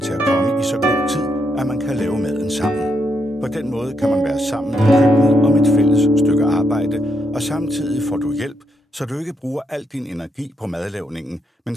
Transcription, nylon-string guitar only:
Already playing: A2 G3 C#4 G4
0.26 C#4
0.82 D2 F#4
1.98 A3
2.63 A3 F#4
4.02 C#4
4.73 D2
4.78 A2 D3
4.85 A3 C#4
4.92 F#4

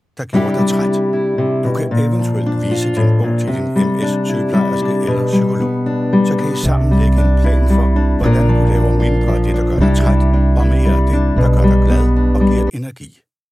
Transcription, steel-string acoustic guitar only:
0.33 C3 G3 D4 E4 G4
0.58 G3
0.85 D4
1.13 E4
1.38 C3
1.64 B2
1.91 A#2
2.19 F3
2.46 D4
2.71 F4
2.97 A2
3.24 A#2
3.47 C3
3.76 G3
4.02 D4
4.29 E4
4.53 G3
4.82 D4
5.07 B2
5.32 G3
5.60 B3
5.86 D4
6.13 G3
6.40 B3
6.65 C3
6.91 G3
7.18 D4
7.44 E4
7.70 G3
7.96 D4
8.23 A#2 F3 D4 F4 A#4
8.49 F3
8.75 D4
9.00 F4
9.28 F3
9.54 D4
9.80 C3 G3 D4 E4 G4
10.05 G3
10.33 D4
10.60 E4
10.85 G3
11.13 D4
11.38 B2
11.64 G3
11.90 B3
12.16 D4
12.41 G3

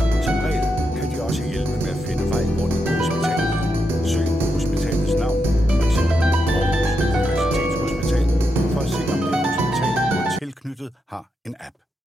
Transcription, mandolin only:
0.00 E5
0.27 F#5
2.86 G4
3.00 B4
3.10 D5
3.24 F#5
3.39 G5
3.52 D5
5.69 D5
5.82 B4
5.97 C5
6.10 E5
6.22 G5
6.33 B5
6.48 A5
6.61 G5
6.73 A5
6.85 G#5
7.00 G5
7.14 F#5
7.25 E5
7.37 D5
7.53 C#5
8.94 B4
9.08 C5
9.22 D#5
9.33 F#5
9.44 A5
9.58 B5
9.72 A#5
9.83 A5
9.97 G5
10.11 F#5
10.26 A5

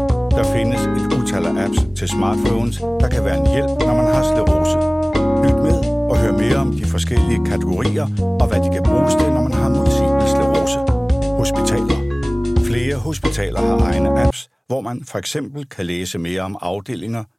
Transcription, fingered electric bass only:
0.09 B1
0.42 G#1
1.09 A#1
1.77 F#1
2.44 G#1
2.78 F1
3.12 C#2
3.79 G#1
4.13 F#1
4.47 F1
5.14 F#1
5.49 G#1
5.81 A#1
6.49 D2
6.83 E2
7.17 D#2
7.84 G#2
8.18 F#2
8.52 F2
9.19 D#2
9.53 D2
9.86 C#2
10.54 B1
10.88 A#1
11.21 G#1
11.89 C#2
12.22 G1
12.56 F#1
13.23 G#1
13.57 A#1
13.90 C#2

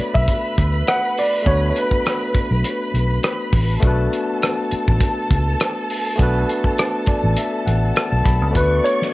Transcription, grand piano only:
Already playing: D5
0.14 E5
0.88 F#5
1.19 D5
1.47 C#5
1.70 C#5
1.78 B4
8.56 B4
8.84 C#5

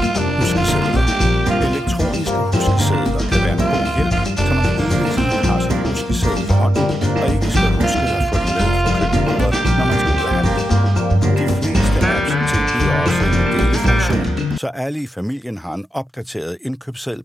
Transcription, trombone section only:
2.01 G3
2.27 A#3
2.54 C4
2.81 A#3
6.22 A#3
6.49 G3
6.76 G3
7.02 A#3
10.17 C4
10.43 A#3
10.71 A#3
10.97 A#3
11.24 G3

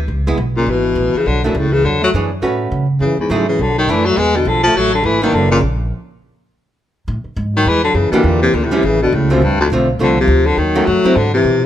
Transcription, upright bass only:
0.08 C#2
0.38 B1
0.66 G#1
0.95 A1
1.26 B1
1.55 C#2
1.84 E2
2.14 F#2
2.42 A2
2.72 C#3
3.00 F#2
3.18 muted upright bass stroke
3.30 G#2
3.59 B1
3.88 F#2
4.17 E2
4.45 B1
4.75 A1
5.04 G#1
5.32 F#1
5.61 A#1
7.08 A2
7.24 muted upright bass stroke
7.36 G#2
7.66 E2
7.94 F#2
8.12 muted upright bass stroke
8.24 E2
8.54 D2
8.83 A1
9.13 C#2
9.42 D2
9.70 B1
9.99 C2
10.28 D2
10.57 D#2
10.87 F#2
11.05 muted upright bass stroke
11.16 G#2
11.45 B2

